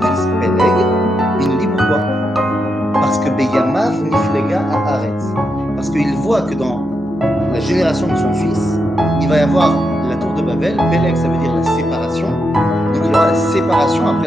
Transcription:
<<
  \new Staff \with { instrumentName = "Grand piano" } { \time 3/4 \key cis \minor \tempo 4 = 102 <dis'' a'' dis'''>4 <b' fis'' b''>4 <a' fis'' a''>4 | <fis'' dis''' fis'''>4 <dis'' bis'' dis'''>4 <bis' gis'' bis''>4 | <e'' cis''' e'''>4 <cis'' gis'' cis'''>4 <bis' gis'' bis''>4 | <cis'' gis'' cis'''>2~ <cis'' gis'' cis'''>8 r8 |
<e' cis'' e''>4. <fis' fis''>4. | <gis' e'' gis''>4 <cis'' gis'' cis'''>4. r8 | <gis' e'' gis''>4. <a' a''>4. | <b' gis'' b''>4 <e'' b'' e'''>4 <b' gis'' b''>4 | }
  \new Staff \with { instrumentName = "Grand piano" } { \clef bass \time 3/4 \key cis \minor fis,16 fis'16 a16 fis16 a16 fis'16 a16 fis16 a16 fis'16 a16 fis16 | gis,16 dis'16 bis16 gis16 bis16 dis'16 bis16 gis16 bis16 dis'16 bis16 gis16 | a,16 cis'16 e16 a16 gis,16 e'16 cis'16 gis16 gis,16 dis'16 gis16 fis16 | cis,16 cis'16 gis16 e16 gis16 cis'16 gis16 e16 gis16 cis'16 gis16 e16 |
cis,16 gis,16 gis16 cis'16 gis16 e16 gis,16 gis16 e16 gis,16 e16 gis,16 | e,16 cis16 gis16 cis'16 e'16 cis'16 gis16 e'16 gis16 e16 cis16 e16 | e,16 b,16 b16 e'16 b16 e'16 b16 e'16 b16 e16 b,16 e16 | gis,16 gis16 b16 e'16 b16 e'16 b16 e'16 b16 e16 gis16 e16 | }
>>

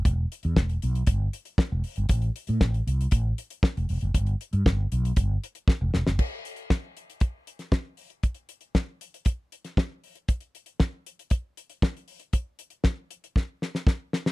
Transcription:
<<
  \new Staff \with { instrumentName = "Fretless electric bass" } { \clef bass \time 4/4 \key e \minor \tempo 4 = 117 e,,8 r16 e,16 e,,8 b,,8 g,,8 r8. e,,16 r16 g,,16 | a,,8 r16 a,16 a,,8 c,8 a,,8 r8. e,,16 e,,16 fis,,16 | g,,8 r16 g,16 g,,8 b,,8 g,,8 r8. e,,16 e,,16 fis,,16 | r1 |
r1 | r1 | r1 | }
  \new DrumStaff \with { instrumentName = "Drums" } \drummode { \time 4/4 <hh bd>8 hh16 hh16 <bd sn>16 hh16 hh16 hh16 <hh bd>8 hh16 hh16 <bd sn>8 hho16 hh16 | <hh bd>16 hh16 hh16 hh16 <bd sn>16 hh16 hh16 hh16 <hh bd>8 hh16 hh16 <bd sn>16 hh16 hho16 hh16 | <hh bd>16 hh16 hh16 hh16 <bd sn>8 hh16 hh16 <hh bd>8 hh16 hh16 <bd sn>8 sn16 sn16 | <cymc bd>8 hh16 hh16 <bd sn>8 hh16 hh16 <hh bd>8 hh16 <hh sn>16 <bd sn>8 hho16 hh16 |
<hh bd>16 hh16 hh16 hh16 <bd sn>8 hh16 hh16 <hh bd>8 hh16 <hh sn>16 <bd sn>8 hho16 hh16 | <hh bd>16 hh16 hh16 hh16 <bd sn>8 hh16 hh16 <hh bd>8 hh16 hh16 <bd sn>16 hh16 hho16 hh16 | <hh bd>8 hh16 hh16 <bd sn>8 hh16 hh16 <bd sn>8 sn16 sn16 <bd sn>8 sn16 sn16 | }
>>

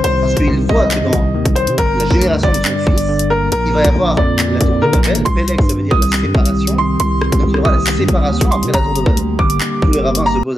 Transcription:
<<
  \new Staff \with { instrumentName = "Grand piano" } { \time 4/4 \key c \minor \tempo 4 = 138 c''4 r8 ees''2 c''8 | bes'4 r8 d''2 bes'8 | bes'4 r8 d''4. bes'8 r8 | c'''4 r8 ees'''2 c'''8 |
c'''4 r8 ees'''2 c'''8 | bes''4 r8 d'''2 bes''8 | }
  \new Staff \with { instrumentName = "Analog synth pad" } { \clef bass \time 4/4 \key c \minor << { r1 | r1 | r1 | <g g'>1~ |
<g g'>1~ | <g g'>1 | } \\ { r1 | r1 | r1 | <ees c'>1~ |
<ees c'>1 | <d bes>1 | } >> }
  \new Staff \with { instrumentName = "Tine electric piano" } { \clef bass \time 4/4 \key c \minor <c ees c'>8 c8 ees8 c8 c8 c8 ees8 c'8 | g,8 g,8 d8 g,8 g,8 g,8 d8 bes8 | bes,8 bes,8 d8 bes,8 bes,8 bes,8 d8 bes8 | r1 |
r1 | r1 | }
  \new Staff \with { instrumentName = "808-style bass" } { \clef bass \time 4/4 \key c \minor c,8. c,16 c,8 c,8. g,16 c,8 ees,16 c,8 c16 | g,,8. d,8. g,,8 r8 g,,4. | bes,,8. bes,,16 bes,,8 f,4 f,8 d16 bes,,8 aes,,16 | c,8. g,8. c,8. g,16 c,4. |
c,8. c,16 c,8 c,8. g,16 c,8 ees,16 c,8 c16 | g,,8. d,8. g,,8 r8 g,,4. | }
  \new DrumStaff \with { instrumentName = "Drums" } \drummode { \time 4/4 hh8. <hh bd>16 r8 bd8 <hc hh>8 <hh bd>8 r16 <hh bd>16 hh16 hh16 | <hh bd>8 hh16 bd16 hh8 bd16 hh16 hc8 bd16 hh16 r16 hh8. | hh8. <hh bd>16 r8 bd8 <hc hh>8 <hh bd>8 r16 <hh bd>16 <hc hh>16 hh16 | <hh bd>8 hh16 bd16 hh8 bd16 hh16 hc8 bd16 hh16 r16 hh8. |
hh8 ss16 <hh bd>16 r16 ss16 bd8 <hc hh>8 <hh bd>8 r16 <hh bd>16 hh16 hh16 | <hh bd>8 hh16 bd16 hh8 bd16 hh16 hc8 bd16 hh16 r16 hh8. | }
>>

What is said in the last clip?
Parce qu'il voit que dans la génération de son fils, il va y avoir la tour de Babel. Peleg, ça veut dire la séparation. Et donc, il y aura la séparation après la tour de Babel. Tous les rabbins se posent